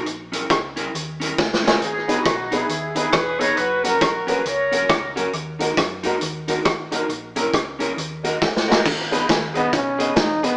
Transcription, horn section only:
X:1
M:4/4
L:1/16
Q:"Swing" 1/4=136
K:G#m
V:1 name="Horn section"
z16 | [DG]3 [DF]3 [EG]4 [EG]2 [GB]2 [Ac]2 | [FB]2 [FA]4 [GB]2 [Ac]6 z2 | z16 |
z16 | z16 |]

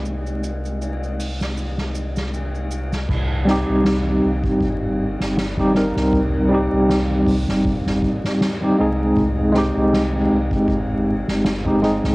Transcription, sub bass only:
X:1
M:4/4
L:1/16
Q:"Swing 16ths" 1/4=79
K:Ablyd
V:1 name="Sub bass" clef=bass
C,,16 | C,,3 C,,3 C,, G,,,4 G,,,4 C,,- | C,,3 C,,3 C,, G,,,2 G,,, z4 C,,2 | C,,3 C,,3 C,, G,,,4 G,,,4 C,, |]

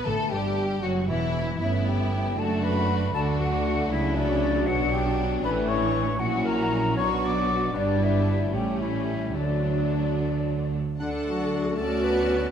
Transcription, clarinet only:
X:1
M:6/8
L:1/8
Q:3/8=77
K:D
V:1 name="Clarinet"
A G2 F E2 | E G2 A B2 | A F2 E D2 | F G z B c2 |
F ^A2 c d2 | D E2 G E2 | D4- D z | D F2 A B2 |]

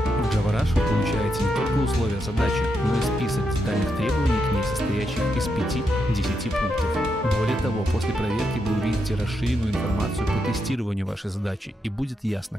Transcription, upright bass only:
X:1
M:4/4
L:1/8
Q:"Swing" 1/4=223
K:G
V:1 name="Upright bass" clef=bass
B,,,2 A,,,2 E,,,2 ^G,,,2 | A,,,2 B,,,2 C,,2 E,,2 | D,,2 C,,2 ^C,,2 B,,,2 | C,,2 G,,2 _E,,2 D,,2 |
C,,2 A,,,2 B,,,2 C,,2 | E,,2 D,, z B,,,2 E,, z | D,, z _E,,2 D,,2 A,,2 | G,,2 E,,2 D,,2 C,,2 |
B,,,2 G,,,2 B,,,2 ^D,,2 | E,, z F,,2 G,,2 A,,2 |]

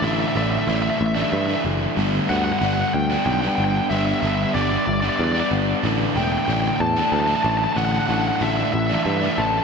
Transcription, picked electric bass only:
X:1
M:3/4
L:1/8
Q:1/4=93
K:Ador
V:1 name="Picked electric bass" clef=bass
A,,, A,,, A,,, A,,, G,, F,,, | G,,, D,, G,,, D,, B,,, G,,, | G,,, G,,, G,,, G,,, E,, G,,, | A,,, E,,, A,,, E,, D,, A,,, |
A,,, A,,, A,,, A,,, G,, A,,, |]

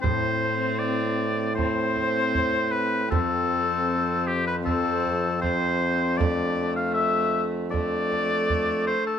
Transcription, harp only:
X:1
M:4/4
L:1/8
Q:1/4=78
K:Am
V:1 name="Harp"
[CEA]4 [CEA]4 | [CFA]4 [CFA]2 [CFA]2 | [A,DA]4 [A,DA]4 |]
V:2 name="Harp" clef=bass
A,,8 | F,,8- | F,,6- F,, z |]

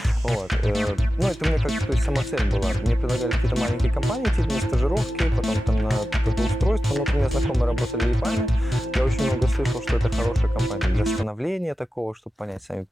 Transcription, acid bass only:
X:1
M:4/4
L:1/16
Q:1/4=128
K:Am
V:1 name="Acid bass" clef=bass
A,, z B,, z A, A,, A, G,, A,, z B,, z A, A,, A, G,, | A,, z B,, z A, A,, A, G,, A,, z B,, z A, A,, A, G,, | A,, z B,, z A, A,, A, G,, A,, z B,, z A, A,, A, G,, | A,, z B,, z A, A,, A, G,, A,, z A,, z G, G,, A,,, G, |
A,, z B,, z A, A,, A, G,, A,, z B,, z A, A,, A, G,, | A,, z B,, z A, A,, A, G,, A,, z B,, z A, A,, A, G,, |]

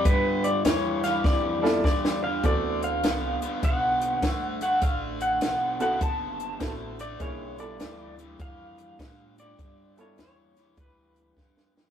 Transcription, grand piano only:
X:1
M:4/4
L:1/8
Q:"Swing" 1/4=101
K:Ddor
V:1 name="Grand piano"
z4 z [B,DEFA] z2 | [E,B,C^FA]3 z4 z | z3 [B,CE^FA] z2 [B,CEFA] z | [_B,^C_E=E_A] [=B,DEF=A]2 z4 z |
z [B,DEFA] z6 |]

